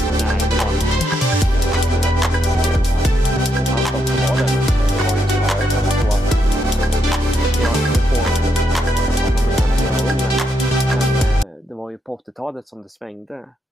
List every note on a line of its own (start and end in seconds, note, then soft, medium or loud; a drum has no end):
0.10 0.79 D1 loud
0.10 0.79 D4 medium
0.10 0.79 G4 medium
0.10 0.79 A4 medium
0.10 0.79 C5 medium
0.10 0.79 G5 medium
0.19 closed hi-hat medium
0.30 high woodblock medium
0.40 closed hi-hat medium
0.51 0.80 B4 medium
0.51 0.80 B5 loud
0.60 clap loud
0.60 closed hi-hat medium
0.60 reverse cymbal medium
0.80 1.01 D1 loud
0.80 1.19 D4 medium
0.80 1.19 G4 medium
0.80 1.19 A4 medium
0.80 1.19 C5 medium
0.80 1.19 B5 medium
0.80 closed hi-hat medium
0.91 1.14 C5 medium
0.91 1.14 C6 medium
1.01 closed hi-hat medium
1.01 high tom medium
1.12 clap soft
1.12 high tom medium
1.12 high woodblock medium
1.21 1.39 D4 loud
1.21 1.39 G4 medium
1.21 1.39 A4 medium
1.21 1.40 C5 medium
1.21 1.36 D5 medium
1.21 1.39 G5 loud
1.21 1.36 D6 medium
1.21 open hi-hat medium
1.21 mid tom medium
1.32 mid tom medium
1.32 high woodblock medium
1.42 1.71 E1 loud
1.42 1.70 D4 medium
1.42 1.64 G4 medium
1.42 1.70 G4 medium
1.42 1.70 B4 medium
1.42 1.70 E5 medium
1.42 1.64 G5 loud
1.42 1.70 G5 medium
1.42 kick loud
1.42 closed hi-hat medium
1.62 closed hi-hat medium
1.73 2.53 E1 loud
1.73 2.52 D4 medium
1.73 2.52 G4 medium
1.73 2.52 B4 medium
1.73 1.95 B4 medium
1.73 2.52 E5 medium
1.73 2.52 G5 medium
1.73 1.95 B5 loud
1.73 clap soft
1.83 closed hi-hat medium
2.03 2.25 B4 medium
2.03 2.25 B5 medium
2.03 closed hi-hat medium
2.23 clap loud
2.23 closed hi-hat medium
2.34 2.56 B4 medium
2.34 2.56 B5 loud
2.34 high woodblock medium
2.44 closed hi-hat medium
2.55 3.06 E1 loud
2.55 3.03 D4 medium
2.55 3.03 G4 medium
2.55 3.03 B4 medium
2.55 3.03 E5 medium
2.55 3.03 G5 loud
2.64 2.95 G4 medium
2.64 2.95 G5 loud
2.64 closed hi-hat medium
2.75 kick medium
2.85 open hi-hat medium
3.05 3.34 C2 loud
3.05 3.34 C4 medium
3.05 3.34 G4 medium
3.05 3.27 A4 medium
3.05 3.34 B4 medium
3.05 3.34 E5 medium
3.05 3.34 G5 medium
3.05 3.27 A5 loud
3.05 kick loud
3.05 closed hi-hat medium
3.25 closed hi-hat medium
3.36 4.16 C2 loud
3.36 4.15 C4 medium
3.36 4.15 G4 medium
3.36 4.15 B4 medium
3.36 4.15 E5 medium
3.36 4.15 G5 medium
3.46 closed hi-hat medium
3.57 high woodblock medium
3.66 closed hi-hat medium
3.77 4.06 G4 medium
3.77 4.06 G5 loud
3.87 clap loud
3.87 closed hi-hat medium
4.07 closed hi-hat medium
4.18 4.66 C2 loud
4.18 4.66 C4 medium
4.18 4.40 G4 medium
4.18 4.66 G4 medium
4.18 4.66 B4 medium
4.18 4.66 E5 medium
4.18 4.40 G5 loud
4.18 4.66 G5 loud
4.27 closed hi-hat medium
4.38 clap soft
4.38 high woodblock medium
4.47 4.63 G4 medium
4.47 4.63 G5 medium
4.47 open hi-hat medium
4.68 4.97 G1 loud
4.68 4.91 D4 medium
4.68 4.97 D4 medium
4.68 4.97 G4 medium
4.68 4.97 B4 medium
4.68 4.91 D5 loud
4.68 4.97 E5 medium
4.68 4.97 G5 medium
4.68 kick loud
4.68 closed hi-hat medium
4.89 closed hi-hat medium
4.99 5.79 G1 loud
4.99 5.79 D4 medium
4.99 5.22 F#4 medium
4.99 5.79 G4 medium
4.99 5.79 B4 medium
4.99 5.79 E5 medium
4.99 5.22 F#5 loud
4.99 5.79 G5 medium
4.99 clap soft
5.09 closed hi-hat medium
5.29 5.52 F#4 medium
5.29 5.52 F#5 loud
5.29 closed hi-hat medium
5.50 clap loud
5.50 closed hi-hat medium
5.61 5.83 F#4 medium
5.61 5.83 F#5 medium
5.61 high woodblock medium
5.70 closed hi-hat medium
5.81 6.30 G1 loud
5.81 6.29 D4 loud
5.81 6.29 G4 medium
5.81 6.29 B4 medium
5.81 6.29 E5 medium
5.81 6.29 G5 loud
5.90 6.21 D4 medium
5.90 6.21 D5 loud
5.90 closed hi-hat medium
6.02 kick medium
6.11 open hi-hat medium
6.31 6.61 D1 loud
6.31 6.60 D4 medium
6.31 6.54 E4 medium
6.31 6.60 G4 medium
6.31 6.60 A4 medium
6.31 6.60 C5 medium
6.31 6.54 E5 loud
6.31 6.60 G5 medium
6.31 kick loud
6.31 closed hi-hat medium
6.52 closed hi-hat medium
6.63 7.32 D1 loud
6.63 7.32 D4 medium
6.63 7.32 G4 medium
6.63 7.32 A4 medium
6.63 7.32 C5 medium
6.63 7.32 G5 medium
6.72 closed hi-hat medium
6.83 high woodblock medium
6.93 closed hi-hat medium
7.04 7.33 D4 medium
7.04 7.33 D5 loud
7.13 clap loud
7.13 closed hi-hat medium
7.33 7.72 D1 loud
7.33 7.72 D4 medium
7.33 7.72 G4 medium
7.33 7.72 A4 medium
7.33 7.72 C5 medium
7.33 7.72 B5 medium
7.33 closed hi-hat medium
7.45 7.67 B3 medium
7.45 7.67 B4 loud
7.54 closed hi-hat medium
7.65 clap soft
7.65 high woodblock medium
7.74 7.93 D2 loud
7.74 7.90 A3 medium
7.74 7.93 D4 loud
7.74 7.93 G4 medium
7.74 7.90 A4 medium
7.74 7.93 A4 medium
7.74 7.93 C5 medium
7.74 7.93 G5 loud
7.74 open hi-hat medium
7.85 high woodblock medium
7.94 8.24 E1 loud
7.94 8.24 D4 medium
7.94 8.17 G4 medium
7.94 8.24 G4 medium
7.94 8.24 B4 medium
7.94 8.24 E5 medium
7.94 8.17 G5 loud
7.94 8.24 G5 medium
7.94 kick loud
7.94 closed hi-hat medium
8.15 closed hi-hat medium
8.26 9.06 E1 medium
8.26 9.05 D4 medium
8.26 9.05 G4 medium
8.26 9.05 B4 medium
8.26 8.48 B4 medium
8.26 9.05 E5 medium
8.26 9.05 G5 medium
8.26 8.48 B5 loud
8.26 clap soft
8.36 closed hi-hat medium
8.56 8.78 B4 medium
8.56 8.78 B5 loud
8.56 closed hi-hat medium
8.76 clap loud
8.76 closed hi-hat medium
8.87 9.09 B4 medium
8.87 9.09 B5 medium
8.87 high woodblock medium
8.97 closed hi-hat medium
9.08 9.56 E1 loud
9.08 9.56 D4 loud
9.08 9.56 G4 medium
9.08 9.56 B4 medium
9.08 9.56 E5 medium
9.08 9.56 G5 loud
9.17 9.48 G4 medium
9.17 9.48 G5 loud
9.17 closed hi-hat medium
9.28 kick medium
9.38 open hi-hat medium
9.58 9.87 C2 loud
9.58 9.87 C4 medium
9.58 9.87 G4 medium
9.58 9.80 A4 medium
9.58 9.87 B4 medium
9.58 9.87 E5 medium
9.58 9.87 G5 medium
9.58 9.80 A5 loud
9.58 kick loud
9.58 closed hi-hat medium
9.78 closed hi-hat medium
9.89 10.69 C2 loud
9.89 10.68 C4 medium
9.89 10.68 G4 medium
9.89 10.69 B4 medium
9.89 10.68 E5 medium
9.89 10.68 G5 medium
9.99 closed hi-hat medium
10.10 high woodblock medium
10.19 closed hi-hat medium
10.30 10.59 G4 medium
10.30 10.59 G5 loud
10.40 clap loud
10.40 closed hi-hat medium
10.60 closed hi-hat medium
10.71 11.23 C2 loud
10.71 11.19 C4 loud
10.71 10.93 G4 medium
10.71 11.19 G4 medium
10.71 11.19 B4 medium
10.71 11.19 E5 medium
10.71 11.19 G5 loud
10.71 10.93 G5 medium
10.71 11.19 G5 loud
10.80 closed hi-hat medium
10.91 clap soft
10.91 high woodblock medium
11.01 11.16 G4 medium
11.01 11.16 G5 medium
11.01 open hi-hat medium
11.21 11.43 G1 loud
11.21 11.43 D4 medium
11.21 11.43 G4 medium
11.21 11.43 B4 medium
11.21 11.43 E5 medium
11.21 11.43 G5 loud
11.21 11.43 G5 medium
11.21 kick loud
11.21 closed hi-hat medium